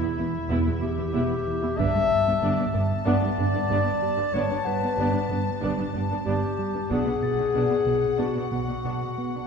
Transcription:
Already playing: clarinet E4, violin section E5
0.01 cello section E2, viola section B3 E4
0.17 double bass section E1, cello section E2, analog synth bass E2, viola section B3 E4
0.49 double bass section E1, cello section E2, analog synth bass E2, viola section B3 E4
0.65 cello section E2, viola section B3 E4
0.81 double bass section E1, cello section E2, analog synth bass E2, viola section B3 E4, clarinet G4
0.97 cello section E2, viola section B3 E4
1.13 double bass section E1, cello section E2, analog synth bass E2, viola section B3 E4, celesta E5
1.47 analog synth bass E3
1.62 cello section E2, viola section B3 E4
1.78 double bass section G1, cello section G2, analog synth bass G2, viola section B3 D4, clarinet E5, violin section A5, taiko
1.94 cello section G2, viola section B3 D4
2.12 analog synth bass G2
2.27 cello section G2, viola section B3 D4
2.42 double bass section G1, cello section G2, analog synth bass G2, viola section B3 D4
2.59 cello section G2, viola section B3 D4
2.74 double bass section G1, cello section G2, analog synth bass G2, viola section B3 D4
3.06 double bass section G1, cello section G2, analog synth bass G2, viola section B3 D4, clarinet D5, celesta F#5
3.22 cello section G2, viola section B3 D4
3.37 double bass section G1, cello section G2, analog synth bass G2, viola section B3 D4
3.53 cello section G2, viola section B3 D4
3.68 double bass section G1, cello section G2, analog synth bass G2, viola section B3 D4
4.02 analog synth bass G3
4.16 cello section G2, viola section B3 D4
4.32 double bass section G1, cello section G2, analog synth bass G2, viola section B3 D4, clarinet C#5
4.48 cello section G2, viola section B3 D4
4.65 analog synth bass G2, celesta G4 F#5, clarinet B4
4.80 cello section G2, viola section B3 D4
4.95 double bass section G1, cello section G2, analog synth bass G2, viola section B3 D4
5.12 cello section G2, viola section B3 D4
5.29 double bass section G1, cello section G2, analog synth bass G2, viola section B3 D4
5.61 double bass section G1, cello section G2, analog synth bass G2, viola section B3 D4
5.77 cello section G2, viola section B3 D4
5.93 double bass section G1, cello section G2, analog synth bass G2, viola section B3 D4
6.10 cello section G2, viola section B3 D4
6.25 double bass section G1, cello section G2, analog synth bass G2, viola section B3 D4, clarinet G4
6.59 analog synth bass G3
6.74 cello section G2, viola section B3 D4
6.90 double bass section B1, cello section B2, analog synth bass B2, viola section B3 D4, clarinet G#4, violin section F#5, taiko
7.06 cello section B2, viola section B3 D4
7.22 analog synth bass B2, celesta A6
7.38 cello section B2, viola section B3 D4
7.54 double bass section B1, cello section B2, analog synth bass B2, viola section B3 D4
7.70 cello section B2, viola section B3 D4
7.86 double bass section B1, cello section B2, analog synth bass B2, viola section B3 D4
8.18 double bass section B1, cello section B2, analog synth bass B2, viola section B3 D4, clarinet F#4
8.35 cello section B2, viola section B3 D4
8.51 double bass section B1, cello section B2, analog synth bass B2, viola section B3 D4
8.67 cello section B2, viola section B3 D4
8.84 double bass section B1, cello section B2, analog synth bass B2, viola section B3 D4
9.18 analog synth bass B3
9.35 cello section B2, viola section B3 D4

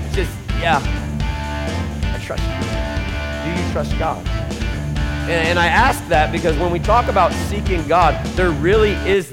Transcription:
Already playing: tine electric piano D2
0.03 open hi-hat
0.13 tine electric piano G2, overdriven electric guitar G3 D4, kick
0.25 tine electric piano D2, muted distorted electric guitar stroke, muted overdriven electric guitar stroke, open hi-hat
0.50 tine electric piano A2, overdriven electric guitar A3 E4, kick, open hi-hat
0.61 tine electric piano D2, overdriven electric guitar D3 A3
0.72 tine electric piano D2, muted distorted electric guitar stroke, muted overdriven electric guitar stroke, snare, open hi-hat
0.85 tine electric piano G2, overdriven electric guitar G3 D4, kick
0.96 tine electric piano D2, overdriven electric guitar D3 A3, open hi-hat
1.20 tine electric piano D2, overdriven electric guitar D3 A3 D4, kick, open hi-hat
1.44 open hi-hat
1.67 tine electric piano F2, overdriven electric guitar F3 C4, snare, open hi-hat
1.79 tine electric piano D2, overdriven electric guitar D3 A3
1.91 open hi-hat
2.03 tine electric piano G2, overdriven electric guitar G3 D4, kick
2.14 tine electric piano D2, muted distorted electric guitar stroke, muted overdriven electric guitar stroke, open hi-hat
2.38 tine electric piano A2, overdriven electric guitar A3 E4, kick, open hi-hat
2.49 tine electric piano F2, overdriven electric guitar F3 C4
2.61 tine electric piano A2, overdriven electric guitar A3 E4, snare, open hi-hat
2.73 tine electric piano D2, overdriven electric guitar D3 A3 D4, kick
2.85 open hi-hat
2.97 tine electric piano G2, overdriven electric guitar G3 D4, kick
3.08 tine electric piano D2, overdriven electric guitar D3 A3 D4, kick, open hi-hat
3.33 open hi-hat
3.56 tine electric piano F2, overdriven electric guitar F3 C4, snare, open hi-hat
3.67 tine electric piano D2, overdriven electric guitar D3 A3
3.79 open hi-hat
3.90 tine electric piano G2, overdriven electric guitar G3 D4, kick
4.03 tine electric piano D2, muted overdriven electric guitar stroke, muted distorted electric guitar stroke, open hi-hat
4.25 tine electric piano A2, overdriven electric guitar A3 E4, kick, open hi-hat
4.37 tine electric piano D2, overdriven electric guitar D3 A3
4.49 tine electric piano D2, muted distorted electric guitar stroke, muted overdriven electric guitar stroke, snare, open hi-hat
4.62 tine electric piano G2, overdriven electric guitar G3 D4, kick
4.73 tine electric piano D2, overdriven electric guitar D3 A3, open hi-hat
4.96 tine electric piano D2, overdriven electric guitar D3 A3 D4, kick, open hi-hat
5.20 open hi-hat
5.43 tine electric piano F2, overdriven electric guitar F3 C4, snare, open hi-hat
5.56 tine electric piano D2, overdriven electric guitar D3 A3
5.67 open hi-hat
5.79 tine electric piano G2, overdriven electric guitar G3 D4, kick
5.90 tine electric piano D2, muted distorted electric guitar stroke, muted overdriven electric guitar stroke, open hi-hat
6.14 tine electric piano A2, overdriven electric guitar A3 E4, kick, open hi-hat
6.25 tine electric piano D2, overdriven electric guitar D3 A3
6.37 tine electric piano D2, muted overdriven electric guitar stroke, muted distorted electric guitar stroke, snare, open hi-hat
6.49 tine electric piano G2, overdriven electric guitar G3 D4, kick
6.61 tine electric piano D2, overdriven electric guitar D3 A3, open hi-hat
6.84 tine electric piano D2, overdriven electric guitar D3 A3 D4, kick, open hi-hat
7.08 open hi-hat
7.31 tine electric piano F2, overdriven electric guitar F3 C4, snare, open hi-hat
7.42 tine electric piano D2, overdriven electric guitar D3 A3
7.54 open hi-hat
7.65 tine electric piano G2, overdriven electric guitar G3 D4, kick
7.78 tine electric piano D2, muted overdriven electric guitar stroke, muted distorted electric guitar stroke, open hi-hat
8.01 tine electric piano A2, overdriven electric guitar A3 E4, kick, open hi-hat
8.13 tine electric piano D2, overdriven electric guitar D3 A3
8.24 tine electric piano D2, muted overdriven electric guitar stroke, muted distorted electric guitar stroke, snare, open hi-hat
8.37 tine electric piano G2, overdriven electric guitar G3 D4, kick
8.49 tine electric piano D2, overdriven electric guitar D3 A3, open hi-hat
8.72 tine electric piano D2, overdriven electric guitar D3 A3 D4, kick, open hi-hat
8.97 open hi-hat

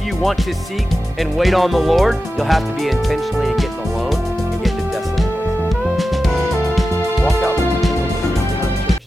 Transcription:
Already playing: string section D3 C4 F4 G4
0.12 picked electric bass G1, closed hi-hat, muted conga
0.25 closed hi-hat
0.38 kick, snare, high conga
0.51 picked electric bass F1, closed hi-hat
0.66 closed hi-hat
0.79 picked electric bass F1, kick, closed hi-hat
0.91 picked electric bass A1, kick, closed hi-hat, muted conga, low conga
1.04 closed hi-hat
1.18 picked electric bass G1, closed hi-hat
1.32 closed hi-hat
1.44 picked electric bass G2, flugelhorn F4, kick, snare, high conga
1.58 closed hi-hat
1.71 picked electric bass C2, flugelhorn G4, open hi-hat, high conga
1.85 picked electric bass G#1, closed hi-hat
1.98 picked electric bass A1, string section C3 A3 B3, kick, closed hi-hat, muted conga
2.12 closed hi-hat
2.25 flugelhorn E4, closed hi-hat, muted conga
2.38 picked electric bass A2, closed hi-hat
2.52 picked electric bass A2, kick, snare, high conga
2.66 closed hi-hat
2.79 flugelhorn A4, closed hi-hat
2.92 picked electric bass A1, kick, closed hi-hat
3.04 kick, closed hi-hat, muted conga
3.18 closed hi-hat
3.32 picked electric bass A1, flugelhorn A4, closed hi-hat
3.45 closed hi-hat
3.58 flugelhorn E4, kick, snare, high conga
3.72 closed hi-hat
3.85 picked electric bass E1, flugelhorn F4, open hi-hat, high conga
3.99 closed hi-hat
4.11 picked electric bass F1, string section F3 E5, kick, closed hi-hat, muted conga
4.25 closed hi-hat
4.38 picked electric bass F1, closed hi-hat, muted conga
4.52 closed hi-hat
4.59 flugelhorn A4
4.65 flugelhorn G4, kick, snare, high conga
4.78 picked electric bass E1, closed hi-hat
4.92 closed hi-hat
5.05 picked electric bass E1, closed hi-hat
5.17 picked electric bass G1, flugelhorn A4, kick, snare, muted conga, low conga
5.45 picked electric bass F1
5.58 picked electric bass E2
5.71 flugelhorn C5, kick, high conga
5.85 picked electric bass F2
5.98 snare, high conga
6.12 picked electric bass C#2, snare
6.23 picked electric bass D2, string section C3 F3 D4 F4, grand piano F3 A3 C4 D4 F4, violin section F4 F5, flugelhorn B4, kick, crash, muted conga
6.37 closed hi-hat
6.51 picked electric bass D2, flugelhorn A4, closed hi-hat, muted conga
6.64 closed hi-hat
6.78 kick, snare, high conga
6.91 picked electric bass F2, closed hi-hat
7.04 closed hi-hat
7.17 picked electric bass D2, kick, closed hi-hat
7.30 flugelhorn A4, kick, closed hi-hat
7.43 closed hi-hat
7.57 picked electric bass C2, grand piano E3 A3 C4 D4 F4, flugelhorn F4, closed hi-hat
7.70 grand piano F3 A3 C4 D4 F4, closed hi-hat
7.83 kick, snare, high conga
7.96 picked electric bass C2, closed hi-hat
8.09 picked electric bass F1, open hi-hat, high conga
8.22 picked electric bass F#1, grand piano E3 A3 C4 D4 F4, closed hi-hat
8.35 picked electric bass G1, grand piano F3 G3 C4 D4 G4, string section G4, violin section G4 G5, kick, closed hi-hat, muted conga
8.49 closed hi-hat
8.62 picked electric bass G1, closed hi-hat, muted conga
8.76 closed hi-hat
8.89 kick, snare, high conga

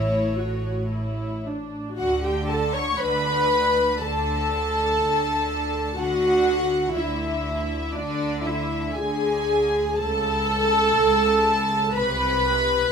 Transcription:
Already playing: double bass section A1, cello section A2, viola section E4, violin section C#5
0.37 viola section F#4
0.91 viola section E4
1.46 viola section D4
1.97 double bass section D2, cello section D3, viola section F#4, violin section F#5
2.23 viola section G4, violin section G5
2.48 viola section A4, violin section A5
2.73 viola section C#5, violin section C#6
2.97 double bass section D2, cello section D3, viola section B4, violin section B5
4.00 double bass section D2, cello section D3, viola section A4, violin section A5
5.01 double bass section D2, cello section D3
5.99 double bass section D2, cello section D3, viola section F#4, violin section F#5
6.96 double bass section D2, cello section D3, viola section E4, violin section E5
7.93 double bass section D2, cello section D3, viola section D4, violin section D5
8.43 viola section E4, violin section E5
8.95 double bass section D2, cello section D3, viola section G#4, violin section G#5
9.98 double bass section C#2, cello section C#3, viola section A4, violin section A5
10.99 double bass section C#2, cello section C#3
11.94 double bass section C2, cello section C3, viola section B4, violin section B5

